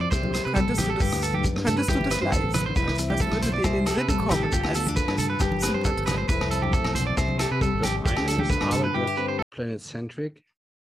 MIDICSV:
0, 0, Header, 1, 8, 480
1, 0, Start_track
1, 0, Key_signature, 0, "major"
1, 0, Tempo, 441501
1, 124, Time_signature, 4, 2, 24, 8
1, 10247, End_track
2, 0, Start_track
2, 0, Title_t, "Clean electric guitar"
2, 0, Program_c, 0, 27
2, 11, Note_on_c, 0, 74, 61
2, 115, Note_off_c, 0, 74, 0
2, 120, Note_on_c, 0, 72, 83
2, 349, Note_off_c, 0, 72, 0
2, 367, Note_on_c, 0, 72, 76
2, 483, Note_off_c, 0, 72, 0
2, 491, Note_on_c, 0, 71, 63
2, 592, Note_off_c, 0, 71, 0
2, 596, Note_on_c, 0, 69, 76
2, 826, Note_off_c, 0, 69, 0
2, 846, Note_on_c, 0, 67, 81
2, 962, Note_off_c, 0, 67, 0
2, 974, Note_on_c, 0, 69, 65
2, 1080, Note_off_c, 0, 69, 0
2, 1099, Note_on_c, 0, 67, 78
2, 1318, Note_off_c, 0, 67, 0
2, 1334, Note_on_c, 0, 69, 67
2, 1446, Note_off_c, 0, 69, 0
2, 1461, Note_on_c, 0, 67, 67
2, 1563, Note_off_c, 0, 67, 0
2, 1813, Note_on_c, 0, 69, 75
2, 1924, Note_off_c, 0, 69, 0
2, 1930, Note_on_c, 0, 71, 60
2, 2037, Note_off_c, 0, 71, 0
2, 2054, Note_on_c, 0, 67, 88
2, 2274, Note_off_c, 0, 67, 0
2, 2290, Note_on_c, 0, 71, 75
2, 2402, Note_off_c, 0, 71, 0
2, 2411, Note_on_c, 0, 72, 66
2, 2516, Note_off_c, 0, 72, 0
2, 2521, Note_on_c, 0, 69, 66
2, 2747, Note_off_c, 0, 69, 0
2, 2764, Note_on_c, 0, 71, 70
2, 2879, Note_off_c, 0, 71, 0
2, 2892, Note_on_c, 0, 72, 70
2, 2997, Note_off_c, 0, 72, 0
2, 3009, Note_on_c, 0, 71, 78
2, 3231, Note_off_c, 0, 71, 0
2, 3371, Note_on_c, 0, 67, 60
2, 3476, Note_off_c, 0, 67, 0
2, 3494, Note_on_c, 0, 69, 75
2, 3713, Note_off_c, 0, 69, 0
2, 3725, Note_on_c, 0, 72, 71
2, 3839, Note_off_c, 0, 72, 0
2, 3844, Note_on_c, 0, 74, 59
2, 3952, Note_off_c, 0, 74, 0
2, 3966, Note_on_c, 0, 72, 74
2, 4189, Note_off_c, 0, 72, 0
2, 4203, Note_on_c, 0, 69, 66
2, 4318, Note_off_c, 0, 69, 0
2, 4328, Note_on_c, 0, 71, 63
2, 4434, Note_off_c, 0, 71, 0
2, 4452, Note_on_c, 0, 69, 74
2, 4672, Note_off_c, 0, 69, 0
2, 4682, Note_on_c, 0, 67, 78
2, 4797, Note_off_c, 0, 67, 0
2, 4816, Note_on_c, 0, 69, 70
2, 4918, Note_off_c, 0, 69, 0
2, 4927, Note_on_c, 0, 67, 77
2, 5150, Note_off_c, 0, 67, 0
2, 5166, Note_on_c, 0, 69, 65
2, 5279, Note_off_c, 0, 69, 0
2, 5393, Note_on_c, 0, 71, 80
2, 5622, Note_off_c, 0, 71, 0
2, 5635, Note_on_c, 0, 69, 65
2, 5753, Note_off_c, 0, 69, 0
2, 5758, Note_on_c, 0, 71, 61
2, 5869, Note_off_c, 0, 71, 0
2, 5877, Note_on_c, 0, 67, 81
2, 6104, Note_off_c, 0, 67, 0
2, 6113, Note_on_c, 0, 71, 70
2, 6232, Note_off_c, 0, 71, 0
2, 6244, Note_on_c, 0, 72, 60
2, 6352, Note_off_c, 0, 72, 0
2, 6358, Note_on_c, 0, 69, 76
2, 6584, Note_off_c, 0, 69, 0
2, 6588, Note_on_c, 0, 71, 77
2, 6710, Note_off_c, 0, 71, 0
2, 6715, Note_on_c, 0, 72, 66
2, 6828, Note_off_c, 0, 72, 0
2, 6833, Note_on_c, 0, 71, 73
2, 7063, Note_off_c, 0, 71, 0
2, 7075, Note_on_c, 0, 69, 69
2, 7193, Note_off_c, 0, 69, 0
2, 7197, Note_on_c, 0, 67, 64
2, 7309, Note_off_c, 0, 67, 0
2, 7317, Note_on_c, 0, 69, 77
2, 7545, Note_off_c, 0, 69, 0
2, 7557, Note_on_c, 0, 72, 73
2, 7675, Note_off_c, 0, 72, 0
2, 7683, Note_on_c, 0, 74, 59
2, 7792, Note_off_c, 0, 74, 0
2, 7801, Note_on_c, 0, 72, 81
2, 8027, Note_off_c, 0, 72, 0
2, 8036, Note_on_c, 0, 69, 68
2, 8155, Note_off_c, 0, 69, 0
2, 8173, Note_on_c, 0, 71, 67
2, 8278, Note_off_c, 0, 71, 0
2, 8286, Note_on_c, 0, 69, 78
2, 8510, Note_off_c, 0, 69, 0
2, 8527, Note_on_c, 0, 67, 77
2, 8641, Note_off_c, 0, 67, 0
2, 8759, Note_on_c, 0, 67, 81
2, 8987, Note_off_c, 0, 67, 0
2, 9001, Note_on_c, 0, 69, 64
2, 9118, Note_off_c, 0, 69, 0
2, 9126, Note_on_c, 0, 67, 64
2, 9235, Note_off_c, 0, 67, 0
2, 9242, Note_on_c, 0, 71, 76
2, 9469, Note_off_c, 0, 71, 0
2, 9488, Note_on_c, 0, 69, 76
2, 9602, Note_off_c, 0, 69, 0
2, 9609, Note_on_c, 0, 71, 56
2, 9717, Note_off_c, 0, 71, 0
2, 9724, Note_on_c, 0, 67, 86
2, 9950, Note_off_c, 0, 67, 0
2, 9973, Note_on_c, 0, 71, 69
2, 10085, Note_off_c, 0, 71, 0
2, 10094, Note_on_c, 0, 72, 62
2, 10200, Note_off_c, 0, 72, 0
2, 10209, Note_on_c, 0, 69, 74
2, 10247, Note_off_c, 0, 69, 0
2, 10247, End_track
3, 0, Start_track
3, 0, Title_t, "Nylon-string guitar"
3, 0, Program_c, 1, 24
3, 0, Note_on_c, 1, 64, 59
3, 127, Note_on_c, 1, 48, 71
3, 128, Note_off_c, 1, 64, 0
3, 135, Note_on_c, 1, 67, 65
3, 367, Note_off_c, 1, 67, 0
3, 596, Note_on_c, 1, 55, 57
3, 1056, Note_off_c, 1, 48, 0
3, 1083, Note_on_c, 1, 43, 68
3, 1093, Note_on_c, 1, 65, 58
3, 1339, Note_on_c, 1, 62, 52
3, 2012, Note_off_c, 1, 43, 0
3, 2017, Note_off_c, 1, 65, 0
3, 2021, Note_off_c, 1, 62, 0
3, 2065, Note_on_c, 1, 43, 66
3, 2066, Note_on_c, 1, 64, 60
3, 2176, Note_off_c, 1, 64, 0
3, 2306, Note_on_c, 1, 60, 60
3, 2523, Note_on_c, 1, 50, 54
3, 2983, Note_off_c, 1, 43, 0
3, 2983, Note_off_c, 1, 60, 0
3, 2994, Note_off_c, 1, 55, 0
3, 3000, Note_off_c, 1, 50, 0
3, 3019, Note_on_c, 1, 64, 70
3, 3250, Note_on_c, 1, 60, 52
3, 3494, Note_on_c, 1, 45, 61
3, 3722, Note_off_c, 1, 45, 0
3, 3726, Note_on_c, 1, 47, 61
3, 3935, Note_off_c, 1, 60, 0
3, 3956, Note_off_c, 1, 47, 0
3, 3960, Note_on_c, 1, 48, 72
3, 3962, Note_off_c, 1, 64, 0
3, 3966, Note_on_c, 1, 67, 59
3, 4199, Note_off_c, 1, 67, 0
3, 4216, Note_on_c, 1, 67, 61
3, 4451, Note_on_c, 1, 55, 55
3, 4890, Note_off_c, 1, 48, 0
3, 4898, Note_off_c, 1, 67, 0
3, 4938, Note_on_c, 1, 65, 67
3, 5169, Note_on_c, 1, 59, 53
3, 5307, Note_off_c, 1, 59, 0
3, 5307, Note_on_c, 1, 62, 48
3, 5409, Note_on_c, 1, 50, 57
3, 5859, Note_off_c, 1, 65, 0
3, 5868, Note_on_c, 1, 43, 67
3, 5884, Note_on_c, 1, 67, 63
3, 5889, Note_off_c, 1, 62, 0
3, 6123, Note_on_c, 1, 60, 54
3, 6347, Note_off_c, 1, 50, 0
3, 6805, Note_off_c, 1, 43, 0
3, 6812, Note_off_c, 1, 60, 0
3, 6813, Note_off_c, 1, 67, 0
3, 6843, Note_off_c, 1, 55, 0
3, 6848, Note_on_c, 1, 41, 71
3, 6853, Note_on_c, 1, 64, 63
3, 7086, Note_on_c, 1, 60, 56
3, 7316, Note_on_c, 1, 45, 59
3, 7556, Note_off_c, 1, 45, 0
3, 7568, Note_on_c, 1, 47, 65
3, 7774, Note_off_c, 1, 60, 0
3, 7776, Note_off_c, 1, 41, 0
3, 7797, Note_off_c, 1, 47, 0
3, 7802, Note_on_c, 1, 48, 65
3, 7804, Note_off_c, 1, 64, 0
3, 7811, Note_on_c, 1, 67, 60
3, 8041, Note_off_c, 1, 67, 0
3, 8054, Note_on_c, 1, 67, 66
3, 8296, Note_on_c, 1, 55, 64
3, 8733, Note_off_c, 1, 48, 0
3, 8739, Note_off_c, 1, 67, 0
3, 8770, Note_on_c, 1, 65, 61
3, 9027, Note_on_c, 1, 62, 52
3, 9260, Note_on_c, 1, 50, 60
3, 9698, Note_off_c, 1, 65, 0
3, 9706, Note_off_c, 1, 62, 0
3, 9733, Note_on_c, 1, 43, 72
3, 9736, Note_on_c, 1, 64, 71
3, 9863, Note_off_c, 1, 64, 0
3, 9863, Note_on_c, 1, 67, 54
3, 9975, Note_on_c, 1, 60, 56
3, 10203, Note_on_c, 1, 45, 52
3, 10247, Note_off_c, 1, 43, 0
3, 10247, Note_off_c, 1, 45, 0
3, 10247, Note_off_c, 1, 50, 0
3, 10247, Note_off_c, 1, 55, 0
3, 10247, Note_off_c, 1, 60, 0
3, 10247, Note_off_c, 1, 67, 0
3, 10247, End_track
4, 0, Start_track
4, 0, Title_t, "Fingered electric bass"
4, 0, Program_c, 2, 33
4, 127, Note_on_c, 2, 36, 81
4, 420, Note_off_c, 2, 36, 0
4, 501, Note_on_c, 2, 48, 77
4, 689, Note_off_c, 2, 48, 0
4, 732, Note_on_c, 2, 33, 93
4, 1017, Note_off_c, 2, 33, 0
4, 1092, Note_on_c, 2, 31, 91
4, 1188, Note_off_c, 2, 31, 0
4, 1220, Note_on_c, 2, 38, 77
4, 1602, Note_off_c, 2, 38, 0
4, 1685, Note_on_c, 2, 43, 94
4, 1972, Note_off_c, 2, 43, 0
4, 2046, Note_on_c, 2, 31, 82
4, 2338, Note_off_c, 2, 31, 0
4, 2413, Note_on_c, 2, 43, 74
4, 2603, Note_off_c, 2, 43, 0
4, 2649, Note_on_c, 2, 33, 98
4, 2934, Note_off_c, 2, 33, 0
4, 3003, Note_on_c, 2, 29, 92
4, 3101, Note_off_c, 2, 29, 0
4, 3137, Note_on_c, 2, 36, 90
4, 3519, Note_off_c, 2, 36, 0
4, 3603, Note_on_c, 2, 35, 88
4, 3890, Note_off_c, 2, 35, 0
4, 3963, Note_on_c, 2, 36, 84
4, 4255, Note_off_c, 2, 36, 0
4, 4318, Note_on_c, 2, 48, 75
4, 4513, Note_off_c, 2, 48, 0
4, 4561, Note_on_c, 2, 33, 93
4, 4848, Note_off_c, 2, 33, 0
4, 4921, Note_on_c, 2, 31, 89
4, 5020, Note_off_c, 2, 31, 0
4, 5043, Note_on_c, 2, 38, 78
4, 5430, Note_off_c, 2, 38, 0
4, 5520, Note_on_c, 2, 43, 89
4, 5808, Note_off_c, 2, 43, 0
4, 5884, Note_on_c, 2, 31, 81
4, 6176, Note_off_c, 2, 31, 0
4, 6246, Note_on_c, 2, 43, 76
4, 6438, Note_off_c, 2, 43, 0
4, 6492, Note_on_c, 2, 31, 92
4, 6776, Note_off_c, 2, 31, 0
4, 6839, Note_on_c, 2, 29, 94
4, 6938, Note_off_c, 2, 29, 0
4, 6968, Note_on_c, 2, 36, 89
4, 7354, Note_off_c, 2, 36, 0
4, 7443, Note_on_c, 2, 35, 90
4, 7731, Note_off_c, 2, 35, 0
4, 7799, Note_on_c, 2, 36, 82
4, 8094, Note_off_c, 2, 36, 0
4, 8166, Note_on_c, 2, 48, 76
4, 8359, Note_off_c, 2, 48, 0
4, 8407, Note_on_c, 2, 32, 94
4, 8694, Note_off_c, 2, 32, 0
4, 8755, Note_on_c, 2, 31, 88
4, 8857, Note_off_c, 2, 31, 0
4, 8901, Note_on_c, 2, 38, 80
4, 9283, Note_off_c, 2, 38, 0
4, 9379, Note_on_c, 2, 43, 91
4, 9661, Note_off_c, 2, 43, 0
4, 10247, End_track
5, 0, Start_track
5, 0, Title_t, "Muted clean electric guitar strokes"
5, 3251, Note_on_c, 9, 29, 66
5, 3360, Note_off_c, 9, 29, 0
5, 5292, Note_on_c, 9, 29, 59
5, 5401, Note_off_c, 9, 29, 0
5, 10247, End_track
6, 0, Start_track
6, 0, Title_t, "Muted nylon-string guitar strokes"
6, 378, Note_on_c, 9, 29, 59
6, 487, Note_off_c, 9, 29, 0
6, 3010, Note_on_c, 9, 29, 70
6, 3119, Note_off_c, 9, 29, 0
6, 4930, Note_on_c, 9, 29, 69
6, 5038, Note_off_c, 9, 29, 0
6, 6360, Note_on_c, 9, 29, 56
6, 6469, Note_off_c, 9, 29, 0
6, 8759, Note_on_c, 9, 29, 77
6, 8868, Note_off_c, 9, 29, 0
6, 10247, End_track
7, 0, Start_track
7, 0, Title_t, "Shekere"
7, 130, Note_on_c, 9, 82, 83
7, 239, Note_off_c, 9, 82, 0
7, 370, Note_on_c, 9, 82, 59
7, 478, Note_off_c, 9, 82, 0
7, 610, Note_on_c, 9, 82, 81
7, 718, Note_off_c, 9, 82, 0
7, 857, Note_on_c, 9, 82, 66
7, 965, Note_off_c, 9, 82, 0
7, 1091, Note_on_c, 9, 82, 83
7, 1199, Note_off_c, 9, 82, 0
7, 1326, Note_on_c, 9, 82, 72
7, 1435, Note_off_c, 9, 82, 0
7, 1568, Note_on_c, 9, 82, 80
7, 1676, Note_off_c, 9, 82, 0
7, 1815, Note_on_c, 9, 82, 70
7, 1924, Note_off_c, 9, 82, 0
7, 2055, Note_on_c, 9, 82, 90
7, 2164, Note_off_c, 9, 82, 0
7, 2291, Note_on_c, 9, 82, 71
7, 2399, Note_off_c, 9, 82, 0
7, 2533, Note_on_c, 9, 82, 86
7, 2641, Note_off_c, 9, 82, 0
7, 2760, Note_on_c, 9, 82, 66
7, 2869, Note_off_c, 9, 82, 0
7, 3001, Note_on_c, 9, 82, 97
7, 3110, Note_off_c, 9, 82, 0
7, 3241, Note_on_c, 9, 82, 77
7, 3350, Note_off_c, 9, 82, 0
7, 3478, Note_on_c, 9, 82, 75
7, 3587, Note_off_c, 9, 82, 0
7, 3726, Note_on_c, 9, 82, 68
7, 3835, Note_off_c, 9, 82, 0
7, 3961, Note_on_c, 9, 82, 90
7, 4070, Note_off_c, 9, 82, 0
7, 4203, Note_on_c, 9, 82, 72
7, 4312, Note_off_c, 9, 82, 0
7, 4448, Note_on_c, 9, 82, 95
7, 4557, Note_off_c, 9, 82, 0
7, 4683, Note_on_c, 9, 82, 79
7, 4792, Note_off_c, 9, 82, 0
7, 4917, Note_on_c, 9, 82, 95
7, 5026, Note_off_c, 9, 82, 0
7, 5153, Note_on_c, 9, 82, 70
7, 5262, Note_off_c, 9, 82, 0
7, 5397, Note_on_c, 9, 82, 93
7, 5506, Note_off_c, 9, 82, 0
7, 5629, Note_on_c, 9, 82, 80
7, 5738, Note_off_c, 9, 82, 0
7, 5868, Note_on_c, 9, 82, 108
7, 5977, Note_off_c, 9, 82, 0
7, 6116, Note_on_c, 9, 82, 75
7, 6225, Note_off_c, 9, 82, 0
7, 6356, Note_on_c, 9, 82, 93
7, 6465, Note_off_c, 9, 82, 0
7, 6596, Note_on_c, 9, 82, 75
7, 6705, Note_off_c, 9, 82, 0
7, 6839, Note_on_c, 9, 82, 90
7, 6947, Note_off_c, 9, 82, 0
7, 7320, Note_on_c, 9, 82, 92
7, 7429, Note_off_c, 9, 82, 0
7, 7568, Note_on_c, 9, 82, 66
7, 7676, Note_off_c, 9, 82, 0
7, 7803, Note_on_c, 9, 82, 97
7, 7912, Note_off_c, 9, 82, 0
7, 8050, Note_on_c, 9, 82, 69
7, 8158, Note_off_c, 9, 82, 0
7, 8286, Note_on_c, 9, 82, 85
7, 8394, Note_off_c, 9, 82, 0
7, 8532, Note_on_c, 9, 82, 67
7, 8641, Note_off_c, 9, 82, 0
7, 8772, Note_on_c, 9, 82, 90
7, 8880, Note_off_c, 9, 82, 0
7, 9022, Note_on_c, 9, 82, 70
7, 9131, Note_off_c, 9, 82, 0
7, 9253, Note_on_c, 9, 82, 77
7, 9362, Note_off_c, 9, 82, 0
7, 9494, Note_on_c, 9, 82, 61
7, 9603, Note_off_c, 9, 82, 0
7, 10247, End_track
8, 0, Start_track
8, 0, Title_t, "Drums"
8, 131, Note_on_c, 9, 36, 89
8, 135, Note_on_c, 9, 37, 67
8, 240, Note_off_c, 9, 36, 0
8, 244, Note_off_c, 9, 37, 0
8, 253, Note_on_c, 9, 63, 65
8, 362, Note_off_c, 9, 63, 0
8, 375, Note_on_c, 9, 37, 65
8, 375, Note_on_c, 9, 42, 46
8, 483, Note_off_c, 9, 37, 0
8, 483, Note_off_c, 9, 42, 0
8, 613, Note_on_c, 9, 36, 89
8, 721, Note_off_c, 9, 36, 0
8, 851, Note_on_c, 9, 37, 66
8, 851, Note_on_c, 9, 42, 45
8, 855, Note_on_c, 9, 63, 59
8, 855, Note_on_c, 9, 64, 62
8, 960, Note_off_c, 9, 37, 0
8, 960, Note_off_c, 9, 42, 0
8, 964, Note_off_c, 9, 63, 0
8, 964, Note_off_c, 9, 64, 0
8, 1092, Note_on_c, 9, 36, 94
8, 1201, Note_off_c, 9, 36, 0
8, 1222, Note_on_c, 9, 37, 68
8, 1331, Note_off_c, 9, 37, 0
8, 1334, Note_on_c, 9, 42, 36
8, 1443, Note_off_c, 9, 42, 0
8, 1454, Note_on_c, 9, 63, 63
8, 1563, Note_off_c, 9, 63, 0
8, 1570, Note_on_c, 9, 36, 83
8, 1679, Note_off_c, 9, 36, 0
8, 1697, Note_on_c, 9, 37, 64
8, 1806, Note_off_c, 9, 37, 0
8, 1811, Note_on_c, 9, 42, 43
8, 1818, Note_on_c, 9, 64, 69
8, 1920, Note_off_c, 9, 42, 0
8, 1927, Note_off_c, 9, 64, 0
8, 2048, Note_on_c, 9, 36, 93
8, 2050, Note_on_c, 9, 37, 68
8, 2157, Note_off_c, 9, 36, 0
8, 2159, Note_off_c, 9, 37, 0
8, 2182, Note_on_c, 9, 63, 62
8, 2291, Note_off_c, 9, 63, 0
8, 2295, Note_on_c, 9, 37, 66
8, 2295, Note_on_c, 9, 42, 41
8, 2403, Note_off_c, 9, 37, 0
8, 2403, Note_off_c, 9, 42, 0
8, 2525, Note_on_c, 9, 36, 79
8, 2634, Note_off_c, 9, 36, 0
8, 2763, Note_on_c, 9, 37, 61
8, 2763, Note_on_c, 9, 42, 44
8, 2766, Note_on_c, 9, 63, 60
8, 2766, Note_on_c, 9, 64, 69
8, 2872, Note_off_c, 9, 37, 0
8, 2872, Note_off_c, 9, 42, 0
8, 2875, Note_off_c, 9, 63, 0
8, 2875, Note_off_c, 9, 64, 0
8, 3001, Note_on_c, 9, 36, 89
8, 3110, Note_off_c, 9, 36, 0
8, 3125, Note_on_c, 9, 37, 63
8, 3234, Note_off_c, 9, 37, 0
8, 3243, Note_on_c, 9, 42, 43
8, 3351, Note_off_c, 9, 42, 0
8, 3372, Note_on_c, 9, 63, 63
8, 3481, Note_off_c, 9, 63, 0
8, 3481, Note_on_c, 9, 36, 88
8, 3491, Note_on_c, 9, 63, 61
8, 3590, Note_off_c, 9, 36, 0
8, 3600, Note_off_c, 9, 63, 0
8, 3603, Note_on_c, 9, 37, 61
8, 3609, Note_on_c, 9, 63, 60
8, 3712, Note_off_c, 9, 37, 0
8, 3718, Note_off_c, 9, 63, 0
8, 3722, Note_on_c, 9, 42, 50
8, 3732, Note_on_c, 9, 64, 63
8, 3830, Note_off_c, 9, 42, 0
8, 3841, Note_off_c, 9, 64, 0
8, 3958, Note_on_c, 9, 68, 71
8, 3960, Note_on_c, 9, 37, 64
8, 3961, Note_on_c, 9, 36, 88
8, 4067, Note_off_c, 9, 68, 0
8, 4069, Note_off_c, 9, 37, 0
8, 4070, Note_off_c, 9, 36, 0
8, 4199, Note_on_c, 9, 68, 53
8, 4200, Note_on_c, 9, 37, 65
8, 4200, Note_on_c, 9, 42, 47
8, 4307, Note_off_c, 9, 68, 0
8, 4309, Note_off_c, 9, 37, 0
8, 4309, Note_off_c, 9, 42, 0
8, 4442, Note_on_c, 9, 36, 86
8, 4550, Note_off_c, 9, 36, 0
8, 4668, Note_on_c, 9, 68, 62
8, 4686, Note_on_c, 9, 63, 66
8, 4686, Note_on_c, 9, 64, 65
8, 4689, Note_on_c, 9, 37, 67
8, 4689, Note_on_c, 9, 42, 45
8, 4776, Note_off_c, 9, 68, 0
8, 4795, Note_off_c, 9, 63, 0
8, 4795, Note_off_c, 9, 64, 0
8, 4797, Note_off_c, 9, 37, 0
8, 4797, Note_off_c, 9, 42, 0
8, 4920, Note_on_c, 9, 36, 87
8, 5029, Note_off_c, 9, 36, 0
8, 5039, Note_on_c, 9, 68, 57
8, 5048, Note_on_c, 9, 37, 65
8, 5147, Note_off_c, 9, 68, 0
8, 5157, Note_off_c, 9, 37, 0
8, 5168, Note_on_c, 9, 42, 43
8, 5276, Note_off_c, 9, 42, 0
8, 5290, Note_on_c, 9, 63, 69
8, 5399, Note_off_c, 9, 63, 0
8, 5401, Note_on_c, 9, 36, 88
8, 5510, Note_off_c, 9, 36, 0
8, 5525, Note_on_c, 9, 68, 69
8, 5527, Note_on_c, 9, 37, 61
8, 5633, Note_off_c, 9, 68, 0
8, 5633, Note_on_c, 9, 64, 72
8, 5635, Note_off_c, 9, 37, 0
8, 5644, Note_on_c, 9, 42, 43
8, 5741, Note_off_c, 9, 64, 0
8, 5752, Note_off_c, 9, 42, 0
8, 5874, Note_on_c, 9, 68, 60
8, 5879, Note_on_c, 9, 36, 86
8, 5881, Note_on_c, 9, 37, 71
8, 5982, Note_off_c, 9, 68, 0
8, 5988, Note_off_c, 9, 36, 0
8, 5990, Note_off_c, 9, 37, 0
8, 5998, Note_on_c, 9, 63, 74
8, 6107, Note_off_c, 9, 63, 0
8, 6120, Note_on_c, 9, 68, 61
8, 6123, Note_on_c, 9, 37, 69
8, 6123, Note_on_c, 9, 42, 43
8, 6228, Note_off_c, 9, 68, 0
8, 6232, Note_off_c, 9, 37, 0
8, 6232, Note_off_c, 9, 42, 0
8, 6360, Note_on_c, 9, 36, 85
8, 6468, Note_off_c, 9, 36, 0
8, 6603, Note_on_c, 9, 37, 71
8, 6603, Note_on_c, 9, 42, 47
8, 6603, Note_on_c, 9, 63, 58
8, 6603, Note_on_c, 9, 64, 60
8, 6607, Note_on_c, 9, 68, 59
8, 6711, Note_off_c, 9, 63, 0
8, 6711, Note_off_c, 9, 64, 0
8, 6712, Note_off_c, 9, 37, 0
8, 6712, Note_off_c, 9, 42, 0
8, 6716, Note_off_c, 9, 68, 0
8, 6839, Note_on_c, 9, 36, 96
8, 6947, Note_off_c, 9, 36, 0
8, 6969, Note_on_c, 9, 37, 64
8, 6971, Note_on_c, 9, 68, 64
8, 7078, Note_off_c, 9, 37, 0
8, 7079, Note_on_c, 9, 42, 43
8, 7080, Note_off_c, 9, 68, 0
8, 7188, Note_off_c, 9, 42, 0
8, 7212, Note_on_c, 9, 63, 59
8, 7318, Note_on_c, 9, 36, 88
8, 7321, Note_off_c, 9, 63, 0
8, 7427, Note_off_c, 9, 36, 0
8, 7442, Note_on_c, 9, 68, 67
8, 7447, Note_on_c, 9, 37, 57
8, 7550, Note_off_c, 9, 68, 0
8, 7555, Note_off_c, 9, 37, 0
8, 7557, Note_on_c, 9, 64, 62
8, 7562, Note_on_c, 9, 42, 53
8, 7666, Note_off_c, 9, 64, 0
8, 7671, Note_off_c, 9, 42, 0
8, 7799, Note_on_c, 9, 36, 81
8, 7802, Note_on_c, 9, 37, 69
8, 7803, Note_on_c, 9, 68, 66
8, 7907, Note_off_c, 9, 36, 0
8, 7911, Note_off_c, 9, 37, 0
8, 7911, Note_off_c, 9, 68, 0
8, 7919, Note_on_c, 9, 63, 57
8, 8027, Note_off_c, 9, 63, 0
8, 8036, Note_on_c, 9, 37, 64
8, 8036, Note_on_c, 9, 42, 51
8, 8042, Note_on_c, 9, 68, 60
8, 8145, Note_off_c, 9, 37, 0
8, 8145, Note_off_c, 9, 42, 0
8, 8151, Note_off_c, 9, 68, 0
8, 8277, Note_on_c, 9, 36, 86
8, 8385, Note_off_c, 9, 36, 0
8, 8509, Note_on_c, 9, 63, 51
8, 8515, Note_on_c, 9, 68, 60
8, 8517, Note_on_c, 9, 37, 62
8, 8517, Note_on_c, 9, 42, 52
8, 8617, Note_off_c, 9, 63, 0
8, 8623, Note_off_c, 9, 68, 0
8, 8625, Note_off_c, 9, 37, 0
8, 8625, Note_off_c, 9, 42, 0
8, 8758, Note_on_c, 9, 36, 87
8, 8867, Note_off_c, 9, 36, 0
8, 8877, Note_on_c, 9, 37, 60
8, 8878, Note_on_c, 9, 68, 68
8, 8986, Note_off_c, 9, 37, 0
8, 8986, Note_off_c, 9, 68, 0
8, 8997, Note_on_c, 9, 42, 45
8, 9105, Note_off_c, 9, 42, 0
8, 9115, Note_on_c, 9, 63, 66
8, 9224, Note_off_c, 9, 63, 0
8, 9237, Note_on_c, 9, 36, 78
8, 9346, Note_off_c, 9, 36, 0
8, 9357, Note_on_c, 9, 37, 65
8, 9366, Note_on_c, 9, 68, 62
8, 9465, Note_off_c, 9, 37, 0
8, 9468, Note_on_c, 9, 42, 44
8, 9475, Note_off_c, 9, 68, 0
8, 9484, Note_on_c, 9, 64, 61
8, 9577, Note_off_c, 9, 42, 0
8, 9593, Note_off_c, 9, 64, 0
8, 10247, End_track
0, 0, End_of_file